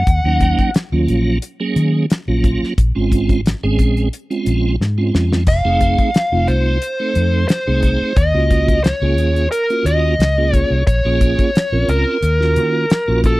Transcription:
Already playing: F#5
0.07 D#2, kick, closed hi-hat
0.24 D#2 F#3 A#3 C#4 D#4
0.40 kick, closed hi-hat
0.58 kick, closed hi-hat
0.74 snare, closed hi-hat
0.92 D#2 F#3 A#3 C#4 F4
1.08 A#1, closed hi-hat
1.42 closed hi-hat
1.60 F#3 A#3 C#4 G#4
1.76 D#3, closed hi-hat
2.10 snare, closed hi-hat
2.28 A#1 F#3 A#3 C#4 F4
2.44 kick, closed hi-hat
2.62 muted fingered electric bass stroke, snare
2.78 A#1, kick, closed hi-hat
2.95 G#1 G#3 C4 C#4 F4
3.12 kick, closed hi-hat
3.29 kick, closed hi-hat
3.46 snare, closed hi-hat
3.63 G#1 G#3 C4 C#4 G#4
3.79 A#1, kick, closed hi-hat
3.97 closed hi-hat
4.13 closed hi-hat
4.30 G#3 C4 C#4 F4, closed hi-hat
4.46 A#1, closed hi-hat
4.81 G#2, snare
4.98 G#3 C4 C#4 F4
5.14 F2, snare
5.33 snare
5.47 F1 F5, kick, closed hi-hat, splash
5.65 F1 A3 C4 D#4 G#4
5.81 kick, closed hi-hat
5.98 kick, closed hi-hat
6.14 snare, closed hi-hat
6.32 F1 A3 C4 D#4 F4
6.48 C2 C5, closed hi-hat
6.82 closed hi-hat
7.00 A3 C4 D#4 A4
7.15 F2, closed hi-hat
7.48 C5, snare, closed hi-hat
7.67 C2 A3 C4 D#4 G#4
7.83 kick, closed hi-hat
8.16 D#2 D#5, kick, closed hi-hat
8.34 C#2 A#3 C#4 F4 F#4
8.51 kick, closed hi-hat
8.68 kick, closed hi-hat
8.84 C#5, snare, closed hi-hat
9.02 C#2 A#3 C#4 F4 G#4
9.17 D#2, closed hi-hat
9.36 closed hi-hat
9.51 A#4, closed hi-hat
9.70 A#3 C#4 F4 F#4, closed hi-hat
9.85 D#2 D#5, closed hi-hat
10.19 C#2, snare, closed hi-hat
10.38 A#3 C#4 F4 G#4
10.54 C#5, kick, closed hi-hat
10.70 C2
10.87 A#1 C#5, kick, closed hi-hat
11.05 A#1 A#3 C#4 F4 G#4
11.21 kick, closed hi-hat
11.39 kick, closed hi-hat
11.55 snare, closed hi-hat
11.72 A#1 C4 C#4 F4 A#4
11.88 C#2 A#4, closed hi-hat
12.22 D#2, closed hi-hat
12.40 A#3 C#4 F4 F#4, snare
12.56 D#3, closed hi-hat
12.90 snare, closed hi-hat
13.08 A#1 A#3 C#4 F4 F#4
13.24 A4, kick, closed hi-hat

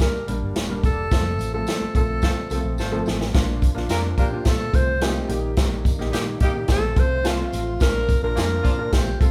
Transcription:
Already playing: G3 A#3 D4 G4 A#4
0.00 A#4, kick, snare, closed hi-hat
0.27 A#1 G3 A#3 D4 A#4, closed hi-hat, tambourine
0.42 G1
0.56 D#1, snare, closed hi-hat, tambourine
0.69 G3 A#3 D4 A#4
0.83 E1 A4, kick, closed hi-hat, tambourine
1.11 F1 F3 A3 C4 F4 A4, kick, snare, closed hi-hat, tambourine
1.39 A1, closed hi-hat, tambourine
1.54 F3 A3 C4 A4
1.67 snare, closed hi-hat, tambourine
1.81 muted fingered electric bass stroke
1.94 A#1 F3 A3 C4 A4, kick, closed hi-hat, tambourine
2.22 A3 C4 F4 A4, kick, snare, closed hi-hat, tambourine
2.50 C2 F3 A3 C4 F4 A4, closed hi-hat, tambourine
2.64 A#1
2.78 G#1 A3 C4 F4 A4, snare, tambourine
2.92 F3 A3 C4 A4
3.06 A1, snare, tambourine
3.21 snare
3.33 A#1 F3 A#3 D4 F4, kick, snare, closed hi-hat, tambourine
3.62 kick, closed hi-hat, tambourine
3.75 A#1 A#3 D4 F4, snare
3.89 F2 A#3 D4 F4 A#4, snare, closed hi-hat, tambourine
4.18 A#2 A#3 D4 F4 G4 A#4, kick, closed hi-hat, tambourine
4.31 A#3 D4 F4
4.45 A#2 A3 C4 F4 A4, kick, snare, closed hi-hat, tambourine
4.73 C2 A3 C4 F4 C5, kick, closed hi-hat, tambourine
5.01 G3 A3 A#3 C4 D#4 F4 G4, snare, closed hi-hat, tambourine
5.28 A#1 D#3 G3 A#3 D#4 G4, closed hi-hat, tambourine
5.57 kick, snare, closed hi-hat, tambourine
5.85 kick, closed hi-hat, tambourine
5.99 A#1 A#3 D#4 G4, snare
6.12 A#2 G3 A#3 D#4 G4, snare, closed hi-hat, tambourine
6.40 A#2 G3 A#3 D#4 G4, kick, closed hi-hat, tambourine
6.45 G4
6.53 A#3 D#4 G4
6.68 A#1 F3 A3 C4 F4 A4, kick, snare, closed hi-hat, tambourine
6.96 C2 C4 F4 A4 C5, kick, closed hi-hat, tambourine
7.23 F3 A3 C4 F4 A4, snare, closed hi-hat, tambourine
7.28 F4
7.53 A1, closed hi-hat, tambourine
7.80 A#1 A#3 D4 F4 A#4, kick, snare, closed hi-hat, tambourine
8.09 kick, closed hi-hat, tambourine
8.23 A#1 D4 F4 A#4
8.35 F2 F3 A#3 D4 F4, snare, closed hi-hat, tambourine
8.63 A#2 F3 A#3 D4 F4, kick, closed hi-hat, tambourine
8.78 D4 F4 A#4
8.92 A#1 F3 A3 C4 F4 G4, kick, snare, closed hi-hat, tambourine
9.20 C2 C4 F4 A4, kick, closed hi-hat, tambourine

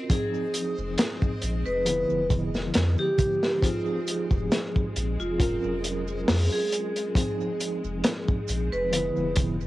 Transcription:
Already playing: C4 C#4 F4 F#4 A#4 D#5
0.09 F3 G#3 C4 D#4 G#4, kick, closed hi-hat, maracas
0.34 maracas
0.54 closed hi-hat, maracas
0.78 F1, maracas
0.98 snare, closed hi-hat, maracas
1.22 kick, maracas
1.42 A#1, closed hi-hat, maracas
1.66 F1 B4, maracas
1.85 D3 F3 B3, closed hi-hat, maracas
1.89 E4
2.10 F1, maracas
2.30 kick, closed hi-hat, low conga, maracas
2.54 snare, maracas
2.74 F2, snare, closed hi-hat, maracas
2.98 G4, maracas
3.18 kick, closed hi-hat, low conga, maracas
3.43 snare, maracas
3.62 F3 C4 D#4 F4 G#4, kick, closed hi-hat, maracas
3.86 maracas
4.07 closed hi-hat, maracas
4.31 F1, kick, maracas
4.51 snare, closed hi-hat, maracas
4.76 kick, maracas
4.96 A#1, closed hi-hat, maracas
5.19 F1 F4, maracas
5.38 F#3 C#4 F4, kick, closed hi-hat, maracas
5.43 A#4
5.63 F1, maracas
5.84 closed hi-hat, maracas
6.07 maracas
6.28 F2, snare, open hi-hat, maracas
6.52 G#4, maracas
6.72 closed hi-hat, maracas
6.96 closed hi-hat, maracas
7.15 F3 C4 D#4 G#4, kick, closed hi-hat, maracas
7.19 G#4
7.41 maracas
7.60 closed hi-hat, maracas
7.84 F1, maracas
8.04 snare, closed hi-hat, maracas
8.28 kick, maracas
8.48 A#1, closed hi-hat, maracas
8.72 F1 B4, maracas
8.91 D3 F3 B3, closed hi-hat, maracas
8.95 E4
9.16 F1, maracas
9.36 kick, closed hi-hat, low conga, maracas
9.61 maracas

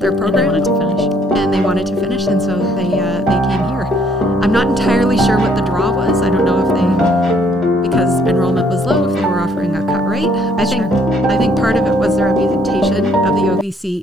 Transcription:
Already playing: G2 D3 D5 G5
0.03 G4
0.34 D3 D5
0.66 A#3 A#4
0.98 D3 D5
1.31 G2 G5
1.64 D5
1.97 G4
2.27 D3 D5
2.60 A#3 A#4
2.92 D3 D5
3.27 C2 G5
3.59 D#5
3.91 G4
4.21 G2 D#5
4.54 C4 A#4
4.86 G2 D#5
5.18 C2 G5
5.48 D#5
5.79 G4
6.08 G2 D#5
6.39 C4 A#4
6.69 G2 D#5
6.99 F2 F5
7.30 A4
7.62 F4
7.93 C3 F5
8.25 C4 A4
8.57 C3 F5
8.90 G2 D5
9.24 A5
9.57 D4
9.88 D3 A5
10.23 A#3 A#4
10.58 D3 A5
10.91 C2 C5
11.07 D#4
11.23 C4 C5 G5
11.39 G2
11.56 D#4
11.72 C5 G5
11.88 C5
12.05 D#4
12.20 C5 G5
12.36 G2
12.51 C4 D#4
12.67 C5 G5
12.82 G2 D5
12.98 G4
13.13 A#3 D5 A#5
13.28 D3
13.43 G4

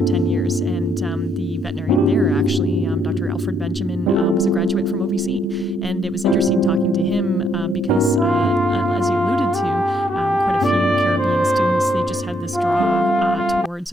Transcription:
Already playing: G2 A#3 C4 D4 F4 A4
1.88 G2 A#3 C4 D4 F4 F#4
1.98 G4
4.06 G3 C4 E4 F4 G4
4.16 A4
6.24 G3 C4 E4 F4 C5
7.89 G#2 B3 C#4 D#4 F#4 A#4
8.18 F4
8.42 G2 A#3 C4 D4 F4 A4
9.00 F4
9.54 G4
10.09 G4
10.61 G2 A#3 C4 D4 F4 A4 D5
11.18 C5
12.55 F4
12.79 G3 C4 F4 A4 E5
13.36 F4

